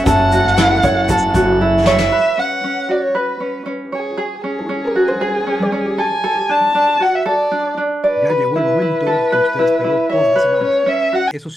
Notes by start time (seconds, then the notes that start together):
Already playing: C#4 F#4 A4
0.04 F#1 F#3 C#4 E4 F#4 A4 E5 F#5, kick, shaker
0.32 F#4, shaker
0.45 F#1
0.57 E4, snare, shaker
0.83 F#1 C#5, kick, shaker
1.09 A4, kick, shaker
1.34 F#1 F#4, kick, shaker
1.61 E4
1.86 C#5 E5, snare
1.98 snare
2.12 B4
2.38 C#4 F#5
2.64 C#4
2.89 F#4 D5
3.04 C#5
3.15 B4
3.40 C#4
3.66 C#4
3.92 G#4 C#5
4.17 G#4
4.44 C#4 G#4
4.69 C#4
4.96 F#4
5.21 G#4
5.47 C#4
5.72 C#4
5.98 A4 G#5
6.24 A4
6.49 D4 A5
6.75 D4
7.00 F#4 F#5
7.15 E5
7.26 A4 D5
7.51 D4
7.77 D4
8.04 B4 D5
8.30 B4
8.56 E4 B4
8.82 E4
9.07 A4
9.32 B4
9.59 E4
9.84 E4
10.09 C#5 E5
10.36 B4
10.61 C#4 C#5
10.86 C#4 E5
11.13 F#4 F#5
11.28 G#5